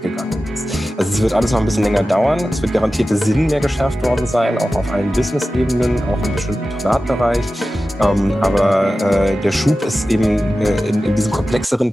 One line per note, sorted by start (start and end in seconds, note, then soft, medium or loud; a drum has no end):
0.00 3.58 C3 medium
0.00 3.58 A3 medium
0.00 0.42 A3 medium
0.00 11.64 F#4 medium
0.00 3.58 G#4 medium
0.04 0.43 C4 medium
0.04 0.44 F#4 medium
0.04 0.44 G#4 medium
0.18 shaker medium
0.32 0.44 D#2 medium
0.32 kick loud
0.32 high bongo medium
0.32 shaker soft
0.44 0.69 A3 medium
0.44 0.70 C4 medium
0.44 0.71 F#4 medium
0.44 shaker soft
0.48 0.71 G#4 medium
0.72 0.84 D#2 medium
0.72 0.91 A3 medium
0.72 0.91 C4 medium
0.72 0.91 D#4 medium
0.72 0.92 G#4 medium
0.72 shaker medium
0.86 shaker soft
1.01 cross-stick medium
1.01 high bongo loud
1.01 shaker soft
1.12 1.26 C2 medium
1.12 1.38 A3 medium
1.12 1.38 C4 medium
1.12 1.39 F#4 medium
1.12 kick loud
1.16 1.40 G#4 medium
1.29 shaker medium
1.40 1.71 G#1 medium
1.40 1.79 A3 medium
1.40 1.80 C4 medium
1.40 1.80 D#4 medium
1.40 1.81 G#4 medium
1.40 kick loud
1.40 shaker medium
1.56 shaker soft
1.69 1.81 G#2 medium
1.82 1.98 G#1 medium
1.82 1.93 A3 medium
1.82 1.94 C4 medium
1.82 1.94 D#4 medium
1.82 1.95 F#4 medium
1.82 1.95 C5 medium
1.82 high bongo medium
1.82 shaker medium
1.96 2.08 G#2 medium
1.96 cross-stick medium
1.96 shaker medium
2.12 shaker soft
2.23 2.62 A3 medium
2.23 2.63 C4 medium
2.23 2.64 F#4 medium
2.23 kick medium
2.27 2.64 G#4 medium
2.39 shaker medium
2.52 2.64 D#2 medium
2.52 kick loud
2.52 high bongo medium
2.52 shaker medium
2.65 2.90 A3 medium
2.65 2.90 C4 medium
2.65 2.91 D#4 medium
2.65 2.92 G#4 medium
2.65 shaker soft
2.79 kick medium
2.92 3.04 D#2 medium
2.92 3.10 A3 medium
2.92 3.11 C4 medium
2.92 3.12 D#4 medium
2.92 3.12 F#4 medium
2.92 3.12 G#4 medium
2.92 shaker medium
3.07 shaker soft
3.21 cross-stick medium
3.21 high bongo medium
3.21 shaker soft
3.32 3.46 C2 medium
3.32 3.58 A3 medium
3.32 3.58 C4 medium
3.32 3.59 F#4 medium
3.32 kick loud
3.36 3.60 G#4 medium
3.49 shaker medium
3.60 3.91 C#2 medium
3.60 7.98 E3 medium
3.60 3.99 B3 medium
3.60 7.98 B3 medium
3.60 3.62 D#4 medium
3.60 3.63 E4 medium
3.60 4.01 F#4 medium
3.60 7.98 D#5 medium
3.60 kick loud
3.60 shaker medium
3.64 4.02 G#4 medium
3.77 shaker soft
3.89 4.01 G#1 medium
4.02 4.18 C#2 medium
4.02 4.14 B3 medium
4.02 4.14 D#4 medium
4.02 4.05 E4 medium
4.02 4.15 F#4 medium
4.02 4.16 C#5 medium
4.02 high bongo loud
4.02 shaker medium
4.17 4.29 G#1 medium
4.17 cross-stick medium
4.17 shaker medium
4.32 shaker soft
4.42 4.82 B3 medium
4.42 4.83 E4 medium
4.42 4.83 F#4 medium
4.46 4.84 G#4 medium
4.60 shaker medium
4.72 4.84 G#1 medium
4.72 kick loud
4.72 high bongo medium
4.72 shaker medium
4.84 5.10 B3 medium
4.84 5.10 D#4 medium
4.84 5.10 E4 medium
4.84 5.11 G#4 loud
4.84 shaker soft
5.12 5.24 G#1 loud
5.12 5.31 B3 medium
5.12 5.31 D#4 medium
5.12 5.32 E4 medium
5.12 shaker medium
5.16 5.33 G#4 medium
5.27 shaker medium
5.42 cross-stick medium
5.42 high bongo medium
5.42 shaker soft
5.53 5.66 E2 medium
5.53 5.78 B3 medium
5.53 5.55 D#4 medium
5.53 5.79 E4 medium
5.53 5.80 F#4 medium
5.53 5.80 G#4 medium
5.53 kick loud
5.69 shaker medium
5.80 6.11 C#2 medium
5.80 6.20 B3 medium
5.80 6.20 D#4 medium
5.80 6.20 E4 medium
5.80 6.21 G#4 medium
5.80 kick loud
5.80 shaker medium
5.97 shaker soft
6.09 6.21 G#1 medium
6.22 6.39 C#2 medium
6.22 6.34 B3 medium
6.22 6.34 D#4 medium
6.22 6.26 E4 medium
6.22 6.35 F#4 medium
6.22 high bongo medium
6.22 shaker medium
6.26 6.36 C#5 medium
6.37 6.49 G#1 medium
6.37 cross-stick medium
6.37 shaker medium
6.52 shaker soft
6.62 7.02 B3 medium
6.62 6.65 D#4 medium
6.62 7.03 E4 medium
6.62 7.04 F#4 medium
6.62 7.04 G#4 medium
6.62 kick medium
6.80 shaker medium
6.92 7.04 G#1 medium
6.92 kick loud
6.92 high bongo medium
6.92 shaker medium
7.04 7.30 B3 medium
7.04 7.31 E4 medium
7.04 7.31 F#4 medium
7.04 shaker soft
7.08 7.32 G#4 medium
7.20 kick medium
7.31 7.45 G#1 medium
7.31 7.50 B3 medium
7.31 7.34 D#4 medium
7.31 7.51 E4 medium
7.31 7.52 F#4 medium
7.31 shaker medium
7.35 7.52 G#4 medium
7.47 shaker medium
7.59 7.98 B3 medium
7.59 7.98 D#4 medium
7.59 7.99 E4 medium
7.59 7.99 F#4 medium
7.59 cross-stick medium
7.59 high bongo medium
7.59 shaker soft
7.63 8.00 C#5 medium
7.75 7.86 E2 medium
7.75 kick loud
7.89 shaker medium
7.99 8.31 G#1 medium
7.99 11.64 C3 medium
7.99 8.39 A3 medium
7.99 11.64 A3 medium
7.99 8.40 C4 medium
7.99 8.41 F#4 medium
7.99 11.64 G#4 medium
7.99 8.41 G#4 medium
7.99 kick loud
7.99 shaker medium
8.03 8.11 C5 loud
8.17 shaker soft
8.30 8.42 G#2 medium
8.30 8.57 C#5 medium
8.41 8.59 G#1 medium
8.41 8.53 A3 medium
8.41 8.54 C4 medium
8.41 8.55 D#4 medium
8.41 8.55 F#4 medium
8.41 8.55 C5 medium
8.41 high bongo medium
8.41 shaker medium
8.57 8.69 G#2 medium
8.57 9.12 D#5 loud
8.57 cross-stick medium
8.57 shaker medium
8.72 shaker soft
8.82 9.22 A3 medium
8.82 9.23 C4 medium
8.82 9.23 D#4 medium
8.82 9.24 F#4 medium
8.86 9.24 G#4 loud
8.99 shaker medium
9.12 9.24 D#2 medium
9.12 9.67 C5 medium
9.12 kick loud
9.12 high bongo medium
9.12 shaker medium
9.24 9.49 A3 medium
9.24 9.50 C4 medium
9.24 9.51 F#4 medium
9.24 shaker soft
9.28 9.51 G#4 loud
9.51 9.65 D#2 medium
9.51 9.70 A3 medium
9.51 9.71 C4 medium
9.51 9.72 F#4 medium
9.51 9.72 G#4 medium
9.51 shaker medium
9.68 10.19 C5 medium
9.68 shaker medium
9.82 cross-stick medium
9.82 high bongo medium
9.82 shaker soft
9.93 10.07 C2 medium
9.93 10.18 A3 medium
9.93 10.19 C4 medium
9.93 10.19 D#4 medium
9.93 10.20 G#4 medium
9.93 kick loud
10.10 shaker medium
10.20 10.51 G#1 medium
10.20 10.60 A3 medium
10.20 10.60 C4 medium
10.20 10.61 D#4 medium
10.20 10.62 G#4 loud
10.20 11.05 D#5 loud
10.20 kick loud
10.20 shaker medium
10.38 shaker soft
10.50 10.62 G#2 medium
10.63 10.79 G#1 medium
10.63 10.74 A3 medium
10.63 10.75 C4 medium
10.63 10.75 D#4 medium
10.63 10.76 F#4 medium
10.63 10.76 C5 medium
10.63 high bongo medium
10.63 shaker medium
10.78 10.89 G#2 medium
10.78 cross-stick medium
10.78 shaker medium
10.93 shaker soft
11.03 11.43 A3 medium
11.03 11.43 C4 medium
11.03 11.44 D#4 medium
11.03 11.64 C5 medium
11.03 kick medium
11.07 11.45 G#4 medium
11.20 shaker medium
11.33 11.45 D#2 medium
11.33 kick loud
11.33 high bongo medium
11.33 shaker soft
11.46 11.64 A3 medium
11.46 11.64 C4 medium
11.46 11.64 F#4 medium
11.46 11.64 G#4 medium
11.46 shaker soft
11.61 kick medium